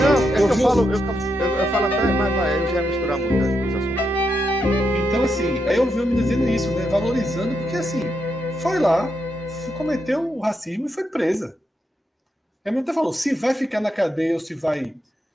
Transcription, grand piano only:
0.00 0.71 C2 medium
0.00 0.71 C3 medium
0.08 0.72 C4 soft
0.08 0.72 D#4 soft
0.08 0.72 G4 soft
0.73 1.99 C2 soft
0.73 1.99 C4 soft
0.73 1.99 D#4 soft
0.73 2.00 G4 soft
2.02 3.27 C2 soft
2.02 3.27 C4 soft
2.02 3.27 F4 soft
2.02 3.27 G#4 soft
3.30 4.59 C2 soft
3.30 4.59 C4 soft
3.30 4.60 G4 soft
3.30 4.60 A#4 soft
4.63 6.07 C2 soft
4.63 6.07 C4 soft
4.63 6.08 F4 soft
4.63 6.08 G#4 soft
6.12 9.93 C2 soft
6.20 10.00 C3 soft
6.27 10.07 C4 soft
6.34 10.14 E4 soft
6.40 10.21 G4 soft
6.48 10.28 E5 soft

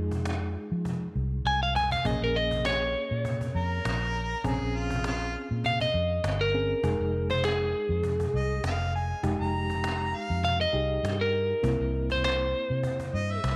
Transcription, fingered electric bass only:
0.00 0.55 F2 medium
0.72 1.07 F3 medium
1.15 1.40 C2 medium
1.45 1.93 C2 medium
2.05 2.18 A#1 medium
2.21 2.94 A#1 medium
3.11 3.46 A#2 medium
3.55 3.79 F2 medium
3.85 4.34 A#1 medium
4.44 4.58 A#1 loud
4.61 5.34 A#1 medium
5.51 5.86 A#2 medium
5.94 6.18 F2 medium
6.24 6.73 G1 medium
6.84 6.97 F1 loud
6.99 7.73 F1 medium
7.89 8.25 F2 medium
8.34 8.58 C2 medium
8.64 9.12 F1 medium
9.23 9.37 F1 loud
9.40 10.13 F1 medium
10.30 10.65 F2 medium
10.73 10.97 C2 medium
11.03 11.52 G2 medium
11.64 11.77 C2 loud
11.80 12.53 C2 medium
12.70 13.05 C3 medium
13.13 13.38 G2 medium
13.44 13.55 C2 medium

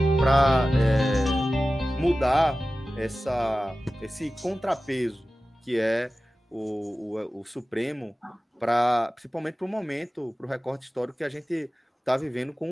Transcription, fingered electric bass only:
0.00 0.16 D#2 medium
0.19 0.43 C2 medium
0.46 0.69 A#1 medium
0.73 0.96 C2 medium
1.13 1.36 C2 medium
1.53 1.77 C2 medium
1.80 2.03 C2 medium
2.07 2.30 C2 medium
2.34 2.57 A#1 medium
2.61 2.84 G1 medium
2.88 3.11 G#1 loud
3.28 3.51 G#1 medium
3.68 3.91 G#1 medium
3.94 4.18 G#1 medium
4.21 4.45 G#1 medium
4.48 4.71 G1 medium
4.75 4.98 G#1 medium
5.01 5.25 A#1 medium
5.41 5.65 A#1 medium
5.81 6.05 A#1 medium
6.08 6.32 A#1 medium
6.35 6.59 A#1 medium
6.62 6.85 G1 medium
6.88 7.12 G#1 medium

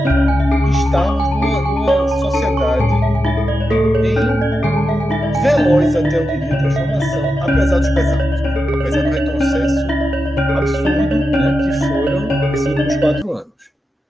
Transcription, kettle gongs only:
0.00 0.46 C#3 medium
0.05 1.38 C#4 medium
0.10 2.78 C#2 loud
0.51 0.59 D4 medium
1.42 1.50 D4 medium
1.88 3.21 C#5 medium
2.34 2.42 D4 medium
2.79 4.13 A2 medium
3.26 3.34 D4 soft
3.71 5.06 A4 medium
4.17 4.25 D4 soft
4.64 6.00 D3 medium
5.10 5.18 D4 soft
5.57 6.04 D4 medium
6.05 6.13 D4 soft
6.51 7.92 C#3 medium
7.00 7.08 D4 soft
7.48 8.88 C#4 medium
7.53 10.36 C#2 loud
7.96 8.04 D4 soft
8.93 9.01 D4 soft
9.40 10.81 C#4 medium
9.89 9.97 D4 soft
10.37 11.78 C#3 medium
10.85 10.93 D4 soft
11.33 12.74 C#4 medium
11.81 11.89 D4 soft
12.30 13.22 C#3 medium
12.79 12.87 D4 soft

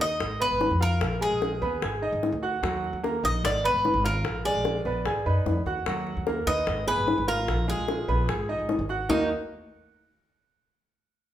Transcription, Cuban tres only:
0.01 0.42 D#5 loud
0.42 0.82 B4 medium
0.82 1.22 A#4 medium
1.22 2.39 G#4 medium
3.25 3.43 D#5 loud
3.45 3.65 D5 loud
3.65 4.05 B4 medium
4.06 4.43 A#4 medium
4.45 5.62 D5 medium
6.47 6.87 D#5 loud
6.88 7.28 B4 medium
7.28 7.66 A#4 medium
7.70 8.86 G#4 medium
9.10 9.28 D#4 medium

